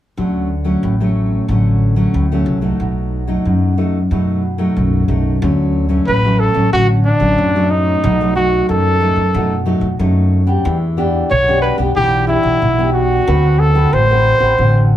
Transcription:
0.17 0.73 D2 medium
0.17 0.80 D3 soft
0.17 0.48 F#3 soft
0.17 0.49 A3 soft
0.17 0.49 C#4 soft
0.64 0.93 F#3 medium
0.64 0.94 A3 soft
0.64 0.94 C#4 medium
0.83 1.39 A1 medium
0.83 1.46 A2 soft
1.00 1.44 F#3 medium
1.00 1.44 A3 medium
1.00 1.45 C#4 medium
1.48 2.04 A1 medium
1.48 2.12 D3 soft
1.48 1.93 F#3 soft
1.48 1.94 A3 soft
1.48 1.94 C#4 medium
1.96 2.25 F#3 medium
1.96 2.25 A3 medium
1.96 2.25 C#4 medium
2.14 2.42 D2 medium
2.14 2.77 A2 soft
2.32 2.59 F#3 medium
2.32 2.59 A3 medium
2.32 2.59 C#4 medium
2.46 2.74 C2 medium
2.61 3.23 F#3 soft
2.61 3.23 A3 medium
2.61 3.23 D#4 medium
2.80 3.36 B1 medium
2.80 3.43 B2 soft
3.27 3.72 F#3 soft
3.27 3.73 A3 soft
3.27 3.73 D#4 medium
3.45 4.01 F#2 medium
3.45 4.08 F#2 soft
3.77 3.97 F#3 soft
3.77 3.97 A3 medium
3.77 3.98 D#4 medium
4.11 4.67 F#2 medium
4.11 4.74 B2 medium
4.11 4.42 F#3 soft
4.11 4.42 A3 medium
4.11 4.42 D#4 medium
4.58 5.03 F#3 medium
4.58 5.03 A3 medium
4.58 5.04 D#4 medium
4.76 5.04 B1 medium
4.76 5.39 F#2 soft
5.08 5.37 B1 medium
5.08 5.36 F#3 medium
5.08 5.36 A3 medium
5.08 5.37 D#4 medium
5.42 5.98 D2 loud
5.42 6.04 D3 medium
5.42 5.86 F#3 medium
5.42 5.86 A3 soft
5.42 5.86 C#4 medium
5.89 6.18 F#3 medium
5.89 6.18 A3 medium
5.89 6.18 C#4 medium
6.07 6.49 A1 medium
6.07 6.70 A2 soft
6.07 6.41 B4 medium
6.24 6.52 F#3 medium
6.24 6.52 A3 medium
6.24 6.52 C#4 medium
6.39 6.72 A4 medium
6.54 6.69 A1 medium
6.54 6.66 F#3 medium
6.54 6.67 A3 medium
6.54 6.67 C#4 medium
6.73 7.15 A1 medium
6.73 7.35 D3 medium
6.73 7.04 F#3 medium
6.73 7.04 A3 medium
6.73 7.04 C#4 medium
6.73 6.88 F#4 loud
7.05 7.72 D4 medium
7.20 7.35 A1 medium
7.20 7.48 F#3 medium
7.20 7.49 A3 medium
7.20 7.49 C#4 medium
7.38 7.94 F#2 medium
7.38 8.01 A2 medium
7.55 7.99 F#3 medium
7.55 7.99 A3 medium
7.55 7.99 C#4 medium
7.70 8.35 D#4 medium
8.03 8.59 B1 loud
8.03 8.66 B2 medium
8.03 8.15 F#3 medium
8.03 8.15 A3 medium
8.03 8.15 D#4 medium
8.21 8.32 F#3 medium
8.21 8.32 A3 medium
8.21 8.32 D#4 medium
8.35 8.96 F#3 medium
8.35 8.96 A3 medium
8.35 8.97 D#4 medium
8.35 8.66 F#4 medium
8.69 9.31 F#2 soft
8.69 9.11 F#2 medium
8.69 9.63 A4 medium
9.01 9.20 F#3 medium
9.01 9.21 A3 medium
9.01 9.21 D#4 medium
9.16 9.31 F#2 medium
9.34 9.76 F#2 medium
9.34 9.97 B2 medium
9.34 9.54 F#3 medium
9.34 9.54 A3 medium
9.34 9.54 D#4 medium
9.66 9.86 F#3 medium
9.66 9.86 A3 medium
9.66 9.86 D#4 medium
9.81 9.96 F#2 medium
9.99 10.62 F#2 soft
9.99 10.55 F#2 medium
9.99 10.44 F#3 soft
9.99 10.44 A3 soft
9.99 10.44 D#4 medium
10.46 10.75 B3 medium
10.46 10.76 D4 medium
10.46 10.76 G4 medium
10.65 11.21 E2 loud
10.65 11.28 E3 medium
10.97 11.28 B3 medium
10.97 11.29 D4 medium
10.97 11.29 G4 medium
11.31 11.73 B1 medium
11.31 11.93 B2 soft
11.31 11.61 C#5 loud
11.48 11.75 B3 medium
11.48 11.75 D4 medium
11.48 11.75 G4 medium
11.62 11.77 B4 medium
11.78 11.93 B1 medium
11.78 11.90 B3 medium
11.78 11.90 D4 medium
11.78 11.91 G4 medium
11.96 12.38 B1 medium
11.96 12.59 E3 medium
11.96 12.24 B3 soft
11.96 12.24 D4 soft
11.96 12.27 G4 loud
11.96 12.24 G4 medium
12.27 12.59 B3 medium
12.27 12.59 D4 medium
12.27 12.90 E4 medium
12.27 12.60 G4 medium
12.43 12.58 B1 medium
12.62 13.18 B1 medium
12.62 13.24 B2 soft
12.79 13.22 B3 medium
12.79 13.22 D4 medium
12.79 13.23 G4 medium
12.93 13.61 F#4 medium
13.27 13.83 D2 loud
13.27 13.89 D3 medium
13.27 13.71 C4 medium
13.27 13.71 F#4 medium
13.27 13.72 B4 medium
13.59 13.95 A4 medium
13.74 14.03 C4 medium
13.74 14.03 F#4 medium
13.74 14.03 B4 medium
13.93 14.35 A1 medium
13.93 14.55 A2 medium
13.93 14.91 C5 medium
14.10 14.37 C4 medium
14.10 14.37 F#4 medium
14.10 14.37 B4 medium
14.40 14.55 A1 medium
14.40 14.52 C4 medium
14.40 14.52 F#4 medium
14.40 14.52 B4 medium
14.58 14.96 A1 medium
14.58 14.96 D3 soft
14.58 14.89 C4 soft
14.58 14.89 F#4 soft

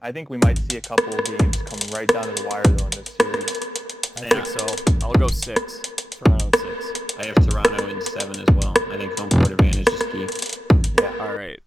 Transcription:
0.42 kick loud
0.42 closed hi-hat medium
0.56 closed hi-hat soft
0.70 closed hi-hat medium
0.84 closed hi-hat soft
0.98 cross-stick loud
0.98 closed hi-hat medium
1.12 closed hi-hat soft
1.19 cross-stick medium
1.26 closed hi-hat medium
1.39 kick medium
1.39 closed hi-hat soft
1.53 closed hi-hat medium
1.67 closed hi-hat soft
1.71 closed hi-hat soft
1.74 closed hi-hat soft
1.78 closed hi-hat soft
1.81 closed hi-hat medium
1.85 closed hi-hat soft
1.88 closed hi-hat soft
1.92 closed hi-hat soft
1.95 closed hi-hat soft
2.09 cross-stick loud
2.09 closed hi-hat medium
2.23 closed hi-hat soft
2.37 closed hi-hat medium
2.51 closed hi-hat soft
2.65 kick loud
2.65 closed hi-hat medium
2.78 closed hi-hat soft
2.92 closed hi-hat medium
3.06 closed hi-hat soft
3.20 cross-stick loud
3.20 closed hi-hat medium
3.34 cross-stick medium
3.34 closed hi-hat soft
3.41 closed hi-hat soft
3.48 closed hi-hat medium
3.55 closed hi-hat soft
3.62 closed hi-hat soft
3.76 closed hi-hat medium
3.90 closed hi-hat soft
4.03 closed hi-hat medium
4.17 closed hi-hat soft
4.31 cross-stick loud
4.31 closed hi-hat medium
4.45 closed hi-hat soft
4.59 closed hi-hat medium
4.68 closed hi-hat medium
4.73 closed hi-hat soft
4.78 closed hi-hat medium
4.87 kick medium
4.87 closed hi-hat medium
5.01 closed hi-hat soft
5.14 kick loud
5.28 closed hi-hat soft
5.42 closed hi-hat medium
5.56 cross-stick medium
5.56 closed hi-hat soft
5.84 closed hi-hat medium
5.98 closed hi-hat medium
6.12 closed hi-hat soft
6.25 kick loud
6.40 closed hi-hat medium
6.53 cross-stick loud
6.53 closed hi-hat medium
6.95 closed hi-hat soft
7.09 closed hi-hat medium
7.23 closed hi-hat soft
7.37 kick loud
7.51 closed hi-hat medium
7.65 cross-stick loud
7.65 closed hi-hat medium
7.79 cross-stick medium
7.79 closed hi-hat soft
8.06 closed hi-hat medium
8.20 closed hi-hat medium
8.34 closed hi-hat soft
8.48 kick loud
8.62 closed hi-hat medium
8.76 cross-stick loud
8.76 closed hi-hat medium
9.17 closed hi-hat soft
9.31 kick soft
9.31 closed hi-hat medium
9.33 kick soft
9.36 kick medium
9.38 kick medium
9.40 kick medium
9.43 kick medium
9.43 closed hi-hat soft
9.59 kick loud
9.73 closed hi-hat soft
9.87 cross-stick loud
9.87 closed hi-hat medium
10.01 cross-stick medium
10.01 closed hi-hat soft
10.28 closed hi-hat soft
10.32 closed hi-hat soft
10.35 closed hi-hat soft
10.39 closed hi-hat soft
10.42 closed hi-hat medium
10.46 closed hi-hat soft
10.49 closed hi-hat soft
10.53 closed hi-hat soft
10.70 kick loud
10.84 closed hi-hat medium
10.98 cross-stick loud
10.98 closed hi-hat medium

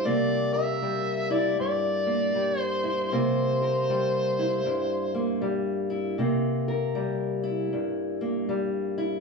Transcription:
0.00 0.82 G3 medium
0.05 1.58 C3 medium
0.05 2.06 A#3 medium
0.05 0.53 D5 loud
0.53 3.15 A#4 medium
0.53 1.34 E5 loud
0.82 2.34 G3 medium
1.30 2.83 E4 medium
1.30 1.59 D5 medium
1.59 3.12 G2 medium
1.59 2.59 D5 medium
2.06 3.12 A#3 soft
2.34 3.89 G3 medium
2.59 3.13 C5 medium
2.84 3.16 E4 medium
3.12 4.65 C3 medium
3.12 5.13 A#3 medium
3.12 5.43 C5 medium
3.62 6.16 A#4 medium
3.90 5.40 G3 medium
4.39 5.89 E4 medium
4.65 6.19 G2 medium
5.14 6.18 A#3 medium
5.42 6.15 G3 medium
5.90 6.15 E4 medium
6.18 7.72 C3 medium
6.18 8.20 A#3 medium
6.68 9.20 A#4 medium
6.95 8.48 G3 medium
7.43 8.96 E4 medium
7.73 9.20 G2 medium
8.21 9.20 A#3 medium
8.49 9.20 G3 medium
8.98 9.20 E4 medium

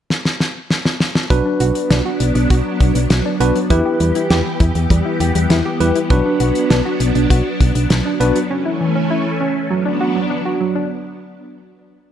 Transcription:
0.10 snare medium
0.25 snare medium
0.40 snare medium
0.70 snare medium
0.85 snare medium
1.00 snare loud
1.15 snare loud
1.30 1.42 B1 loud
1.30 3.68 F#3 medium
1.30 1.44 F#3 loud
1.30 3.68 B3 medium
1.30 2.01 D4 medium
1.30 3.68 D4 medium
1.30 2.01 F#4 medium
1.30 2.01 B4 medium
1.30 kick loud
1.30 closed hi-hat medium
1.45 1.59 D4 medium
1.60 1.72 B1 loud
1.60 1.74 F#4 medium
1.60 closed hi-hat medium
1.75 closed hi-hat soft
1.90 2.02 B1 loud
1.90 2.04 D4 medium
1.90 snare loud
1.90 closed hi-hat medium
2.05 2.19 F#4 medium
2.20 2.32 B1 loud
2.20 closed hi-hat medium
2.35 2.47 B1 medium
2.35 2.49 D4 medium
2.35 closed hi-hat soft
2.50 2.62 B1 loud
2.50 2.64 F#4 loud
2.50 kick medium
2.50 closed hi-hat medium
2.80 2.92 B1 loud
2.80 kick medium
2.80 closed hi-hat medium
2.95 3.07 B1 loud
2.95 closed hi-hat medium
3.10 3.22 B1 medium
3.10 3.24 F#3 medium
3.10 snare loud
3.10 closed hi-hat medium
3.25 3.39 D4 medium
3.40 3.52 B1 loud
3.40 3.58 D4 medium
3.40 3.54 F#4 medium
3.40 3.58 F#4 medium
3.40 3.58 B4 medium
3.40 closed hi-hat medium
3.55 3.69 F#3 medium
3.55 closed hi-hat soft
3.70 3.82 E2 loud
3.70 6.08 E3 medium
3.70 8.46 B3 medium
3.70 4.41 E4 medium
3.70 3.84 E4 loud
3.70 4.41 G4 medium
3.70 6.08 G4 medium
3.70 4.41 B4 medium
3.70 kick loud
3.70 closed hi-hat medium
3.85 3.99 G4 medium
4.00 4.12 E2 loud
4.00 4.14 G3 medium
4.00 closed hi-hat medium
4.15 4.29 E4 medium
4.15 closed hi-hat medium
4.30 4.42 E2 loud
4.30 4.44 G4 medium
4.30 snare loud
4.30 closed hi-hat medium
4.60 4.72 E2 medium
4.60 4.74 E4 medium
4.60 kick loud
4.60 closed hi-hat medium
4.75 4.87 E2 medium
4.75 closed hi-hat medium
4.90 5.02 E2 loud
4.90 5.04 G3 medium
4.90 kick medium
4.90 closed hi-hat medium
5.05 5.19 E4 medium
5.20 5.32 E2 loud
5.20 5.34 G4 medium
5.20 closed hi-hat medium
5.35 5.47 E2 medium
5.35 5.49 G3 medium
5.35 closed hi-hat medium
5.50 5.62 E2 loud
5.50 5.64 E4 medium
5.50 snare loud
5.50 closed hi-hat medium
5.65 5.79 G4 medium
5.80 5.92 E2 medium
5.80 5.94 G3 medium
5.80 5.98 E4 medium
5.80 5.98 G4 medium
5.80 5.98 B4 loud
5.80 closed hi-hat medium
5.95 6.09 E4 medium
5.95 closed hi-hat soft
6.10 6.22 B1 loud
6.10 8.48 F#3 medium
6.10 6.24 F#3 loud
6.10 8.48 D4 medium
6.10 6.81 D4 medium
6.10 6.81 F#4 medium
6.10 6.81 B4 medium
6.10 kick loud
6.10 closed hi-hat medium
6.25 6.39 D4 medium
6.40 6.52 B1 loud
6.40 6.54 F#4 medium
6.40 closed hi-hat medium
6.55 closed hi-hat medium
6.70 6.82 B1 loud
6.70 6.84 D4 medium
6.70 snare loud
6.70 closed hi-hat medium
6.85 6.99 F#4 medium
7.00 7.12 B1 loud
7.00 closed hi-hat medium
7.15 7.27 B1 medium
7.15 7.29 D4 medium
7.15 closed hi-hat medium
7.30 7.42 B1 loud
7.30 7.44 F#4 loud
7.30 kick medium
7.30 closed hi-hat medium
7.60 7.72 B1 loud
7.60 kick medium
7.60 closed hi-hat medium
7.75 7.87 B1 loud
7.75 closed hi-hat medium
7.90 8.02 B1 loud
7.90 8.04 F#3 medium
7.90 snare loud
7.90 closed hi-hat medium
8.05 8.19 D4 medium
8.20 8.32 B1 loud
8.20 8.38 D4 medium
8.20 8.34 F#4 medium
8.20 8.38 F#4 medium
8.20 8.38 B4 medium
8.20 closed hi-hat medium
8.35 8.49 F#3 medium
8.35 closed hi-hat soft
8.50 9.69 E3 medium
8.50 9.69 A3 medium
8.50 9.69 C#4 medium
8.50 8.64 C#4 loud
8.65 8.79 E4 medium
8.80 8.94 E3 medium
8.95 9.09 C#4 medium
9.10 9.24 E4 medium
9.40 9.54 C#4 medium
9.70 10.89 F#3 medium
9.70 9.84 F#3 medium
9.70 10.89 B3 medium
9.70 10.89 D4 medium
9.85 9.99 D4 medium
10.00 10.14 F#4 medium
10.15 10.29 F#3 medium
10.30 10.44 D4 medium
10.45 10.59 F#4 medium
10.60 10.74 F#3 medium
10.75 10.89 D4 medium

